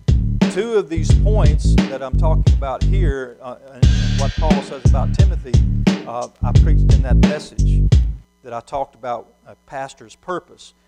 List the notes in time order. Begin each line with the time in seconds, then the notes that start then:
0.08 D1, kick, closed hi-hat
0.42 snare, closed hi-hat
0.96 D1
1.10 G1, kick, closed hi-hat
1.44 kick, closed hi-hat
1.64 A1
1.78 snare, closed hi-hat
2.12 G1
2.47 kick, closed hi-hat
2.81 G1, closed hi-hat
3.82 D1, kick, closed hi-hat, crash
4.18 closed hi-hat, shaker
4.37 F1
4.50 snare, closed hi-hat
4.85 D1, kick, shaker
5.19 kick, closed hi-hat
5.54 D1, kick, closed hi-hat, shaker
5.87 snare, closed hi-hat
6.22 shaker
6.41 D1
6.55 G1, kick, closed hi-hat
6.90 kick, closed hi-hat, shaker
7.10 A1
7.23 snare, closed hi-hat
7.58 G1, shaker
7.92 kick, closed hi-hat